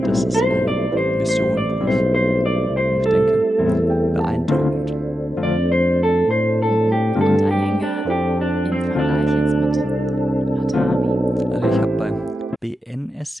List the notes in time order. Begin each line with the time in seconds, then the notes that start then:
Already playing: G3 A3 C4 E4 B4 C5
0.03 B1 A2 G3 C4 E4
0.34 C5
0.68 D5
0.91 A1 G3 A3 C4 E4 G4 B4 C5
0.97 C5
1.29 C5
1.57 D5
1.81 B1 A2 G3 C4 E4
1.87 C5
2.15 C5
2.46 D5
2.70 C2
2.77 C5
3.06 A4
3.59 E2 A2 G3 C4 E4
3.90 G5
4.20 A5
4.47 D2 D3 A3 C4 D4 E4 F4
4.52 A4 C5
5.37 F2 D3 A3 C4 F4
5.43 D5
5.72 C5
6.03 A4
6.28 A2 C5
6.62 A4
6.92 G4
7.15 G2 D3 A3 C4 F4
7.21 A4
7.51 G4
7.83 D4
8.05 F2 C4 D4 E4 F4 A4 C5
8.10 G4
8.41 D4
8.72 C4
8.95 D2 D3 A3 C4 D4 F4
9.27 D4
9.84 C2
10.74 B1 D3 A3 C4 F4
11.62 A1 A2 G3 A3 C4 E4 G4 B4 C5
12.52 E1 C4 E4